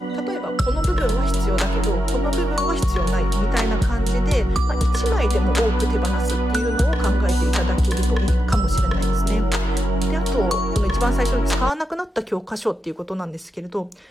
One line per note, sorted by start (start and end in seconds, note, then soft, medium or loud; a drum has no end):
0.00 0.55 F#3 medium
0.00 0.55 B3 medium
0.00 0.55 D4 medium
0.00 0.55 B4 medium
0.00 0.55 F#5 loud
0.10 0.59 B3 medium
0.35 0.59 B4 medium
0.59 0.83 F#1 loud
0.59 0.83 F#3 medium
0.59 4.52 F#3 medium
0.59 4.52 C#4 medium
0.59 4.52 E4 medium
0.59 2.56 E4 medium
0.59 4.52 A#4 medium
0.59 4.52 A#4 loud
0.59 8.49 F#5 loud
0.59 1.54 E6 loud
0.59 kick loud
0.59 closed hi-hat medium
0.84 2.79 F#1 loud
0.84 1.08 F#3 medium
0.84 kick loud
0.84 closed hi-hat medium
0.98 cross-stick loud
1.09 1.32 F#3 medium
1.09 closed hi-hat medium
1.33 1.83 F#3 medium
1.33 closed hi-hat medium
1.59 clap loud
1.59 closed hi-hat medium
1.84 2.07 F#3 medium
1.84 closed hi-hat medium
2.08 2.57 F#3 medium
2.08 closed hi-hat medium
2.33 3.82 F#4 medium
2.33 closed hi-hat medium
2.58 2.81 F#3 medium
2.58 4.54 F#4 medium
2.58 3.53 C#6 loud
2.58 closed hi-hat medium
2.82 3.78 F#1 loud
2.82 3.06 F#3 medium
2.82 kick loud
2.82 closed hi-hat medium
2.96 cross-stick loud
3.07 3.31 F#3 medium
3.07 closed hi-hat medium
3.32 3.81 F#3 medium
3.32 closed hi-hat medium
3.57 clap loud
3.57 closed hi-hat medium
3.81 4.29 F#1 loud
3.81 4.05 F#3 medium
3.81 kick medium
3.81 closed hi-hat medium
4.06 4.56 F#3 medium
4.06 closed hi-hat medium
4.31 4.55 F#1 loud
4.31 4.56 F#4 medium
4.31 kick loud
4.31 closed hi-hat medium
4.56 4.80 B1 loud
4.56 11.70 F#3 medium
4.56 4.80 B3 medium
4.56 8.49 B3 medium
4.56 8.49 D4 medium
4.56 8.49 B4 loud
4.56 8.49 B4 medium
4.56 5.51 D6 loud
4.56 kick loud
4.56 closed hi-hat medium
4.81 6.75 B1 loud
4.81 5.05 B3 medium
4.81 kick loud
4.81 closed hi-hat medium
4.95 cross-stick loud
5.06 5.29 B3 medium
5.06 closed hi-hat medium
5.30 5.79 B3 medium
5.30 closed hi-hat medium
5.55 clap loud
5.55 closed hi-hat medium
5.80 6.04 B3 medium
5.80 closed hi-hat medium
6.05 6.53 B3 medium
6.05 closed hi-hat medium
6.29 7.78 B4 medium
6.29 closed hi-hat medium
6.54 6.78 B3 medium
6.54 7.50 F#6 medium
6.54 closed hi-hat medium
6.79 7.75 B1 loud
6.79 7.03 B3 medium
6.79 kick loud
6.79 closed hi-hat medium
6.93 cross-stick loud
7.04 7.27 B3 medium
7.04 closed hi-hat medium
7.29 7.77 B3 medium
7.29 open hi-hat medium
7.53 clap loud
7.53 closed hi-hat medium
7.78 8.26 B1 loud
7.78 8.02 B3 medium
7.78 kick medium
7.78 closed hi-hat soft
7.85 closed hi-hat medium
7.91 cross-stick medium
7.91 closed hi-hat medium
7.97 closed hi-hat medium
8.03 8.53 B3 medium
8.03 closed hi-hat medium
8.16 cross-stick loud
8.28 8.52 B1 loud
8.28 8.53 B4 medium
8.28 kick loud
8.28 closed hi-hat medium
8.52 8.77 F#1 loud
8.52 8.76 F#3 medium
8.52 11.70 C#4 medium
8.52 11.70 E4 medium
8.52 11.70 A#4 loud
8.52 11.70 A#4 medium
8.52 10.49 F#5 loud
8.52 9.48 E6 loud
8.52 kick loud
8.52 closed hi-hat medium
8.77 10.72 F#1 loud
8.77 9.01 F#3 medium
8.77 kick loud
8.77 closed hi-hat medium
8.91 cross-stick loud
9.02 9.25 F#3 medium
9.02 closed hi-hat medium
9.27 9.76 F#3 medium
9.27 closed hi-hat medium
9.52 clap loud
9.52 closed hi-hat medium
9.77 10.00 F#3 medium
9.77 closed hi-hat medium
10.01 10.50 F#3 medium
10.01 closed hi-hat medium
10.26 11.70 F#4 medium
10.26 closed hi-hat medium
10.51 10.74 F#3 medium
10.51 11.70 E5 loud
10.51 11.46 C#6 loud
10.51 closed hi-hat medium
10.75 11.70 F#1 loud
10.75 11.00 F#3 medium
10.75 kick loud
10.75 closed hi-hat medium
10.90 cross-stick loud
11.01 11.24 F#3 medium
11.01 closed hi-hat medium
11.25 11.70 F#3 medium
11.25 closed hi-hat medium
11.50 clap loud
11.50 closed hi-hat medium